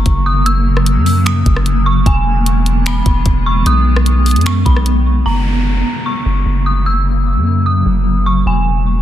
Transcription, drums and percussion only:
0.06 kick, closed hi-hat
0.46 closed hi-hat
0.77 cross-stick
0.86 closed hi-hat
1.06 open hi-hat
1.26 finger snap, closed hi-hat
1.46 kick, closed hi-hat
1.56 cross-stick
1.66 closed hi-hat
2.06 kick, closed hi-hat
2.46 closed hi-hat
2.66 closed hi-hat
2.86 finger snap, closed hi-hat
3.06 kick, closed hi-hat
3.26 kick, closed hi-hat
3.66 closed hi-hat
3.96 cross-stick
4.06 closed hi-hat
4.26 closed hi-hat, open hi-hat
4.31 closed hi-hat
4.36 closed hi-hat
4.41 closed hi-hat
4.46 finger snap, closed hi-hat
4.66 kick, closed hi-hat
4.76 cross-stick
4.86 closed hi-hat

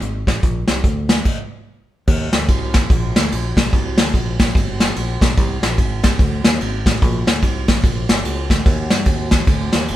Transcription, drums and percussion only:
0.02 closed hi-hat
0.27 kick, snare, closed hi-hat
0.43 kick, closed hi-hat
0.68 snare, closed hi-hat
0.84 kick, closed hi-hat
1.09 snare, closed hi-hat
1.25 kick, crash
2.07 kick, crash
2.33 snare, ride
2.48 kick, ride
2.73 kick, snare, ride
2.90 kick, ride
3.16 snare, ride
3.32 ride
3.57 kick, snare, ride
3.73 kick, ride
3.98 snare, ride
4.14 kick, ride
4.39 kick, snare, ride
4.55 kick, ride
4.80 snare, ride
4.96 ride
5.21 kick, snare, ride
5.37 kick, ride
5.63 snare, ride
5.78 kick, ride
6.03 kick, snare, ride
6.19 kick, ride
6.44 snare, ride
6.61 ride
6.86 kick, snare, ride
7.02 kick, ride
7.27 snare, ride
7.43 kick, ride
7.68 kick, snare, ride
7.84 kick, ride
8.09 snare, ride
8.25 ride
8.50 kick, snare, ride
8.66 kick, ride
8.90 snare, ride
9.06 kick, ride
9.31 kick, snare, ride
9.47 kick, ride
9.72 snare, ride
9.88 ride

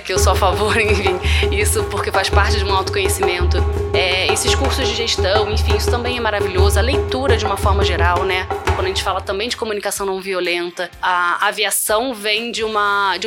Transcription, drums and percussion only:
0.16 bombo low, cowbell, djembe bass
0.34 djembe tone
0.53 cowbell, djembe tone
0.70 bombo rim, djembe slap, djembe tone
0.88 bombo rim, cowbell, djembe slap, djembe bass
1.06 bombo rim, cowbell, djembe slap
1.24 bombo rim, bombo low
1.43 cowbell, djembe tone
1.61 djembe tone, djembe bass
1.79 cowbell, djembe slap, djembe tone
1.97 djembe slap
2.14 bombo rim, cowbell, djembe slap
2.32 bombo low, cowbell, djembe bass
2.51 djembe tone
2.69 cowbell, djembe slap, djembe tone
2.86 bombo rim, djembe slap, djembe tone
3.04 bombo rim, cowbell, djembe slap, djembe bass
3.23 bombo rim, cowbell, djembe slap
3.40 bombo rim, bombo low
3.58 cowbell, djembe tone
3.76 djembe tone, djembe bass
3.94 cowbell, djembe slap, djembe tone
4.11 djembe slap
4.29 bombo rim, cowbell, djembe slap
4.47 bombo low, cowbell, djembe bass
4.64 djembe slap, djembe tone
4.82 cowbell, djembe slap
5.00 bombo rim, djembe slap
5.18 bombo rim, cowbell, djembe bass
5.35 bombo rim, cowbell, djembe tone
5.52 bombo rim, bombo low
5.70 cowbell, djembe slap, djembe tone
5.88 djembe slap, djembe bass
6.05 cowbell, djembe slap
6.40 cowbell, djembe slap, djembe tone
6.58 bombo low, cowbell, djembe slap, djembe tone, djembe bass
6.76 djembe tone
6.93 cowbell, djembe tone
7.11 djembe slap
7.28 bombo rim, cowbell, djembe tone, djembe bass
7.45 bombo rim, cowbell, djembe slap
7.63 bombo rim, bombo low, djembe tone
7.81 cowbell, djembe tone
7.98 bombo rim, djembe bass
8.16 cowbell, djembe slap
8.33 djembe slap
8.50 bombo rim, cowbell
8.67 bombo low, cowbell, djembe slap, djembe bass

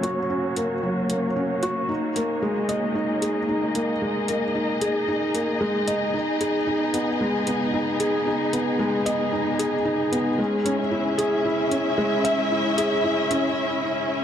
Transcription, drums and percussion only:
0.03 closed hi-hat
0.56 closed hi-hat
1.10 closed hi-hat
1.63 closed hi-hat
2.16 closed hi-hat
2.69 closed hi-hat
3.22 closed hi-hat
3.75 closed hi-hat
4.28 closed hi-hat
4.81 closed hi-hat
5.35 closed hi-hat
5.88 closed hi-hat
6.41 closed hi-hat
6.94 closed hi-hat
7.47 closed hi-hat
8.00 closed hi-hat
8.53 closed hi-hat
9.06 closed hi-hat
9.59 closed hi-hat
10.13 closed hi-hat
10.66 closed hi-hat
11.19 closed hi-hat
11.71 closed hi-hat
12.25 closed hi-hat
12.78 closed hi-hat
13.31 closed hi-hat

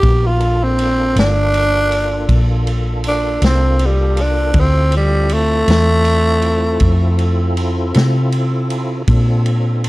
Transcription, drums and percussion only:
0.03 kick, ride
0.40 ride
0.78 ride
1.16 snare, ride
1.54 ride
1.92 ride
2.29 kick, ride
2.67 ride
3.04 ride
3.42 snare, ride
3.79 ride
4.17 ride
4.54 kick, ride
4.92 ride
5.29 ride
5.68 snare, ride
6.05 ride
6.42 ride
6.80 kick, ride
7.19 ride
7.57 ride
7.94 snare, ride
8.32 ride
8.70 ride
9.08 kick, ride
9.46 ride
9.84 ride

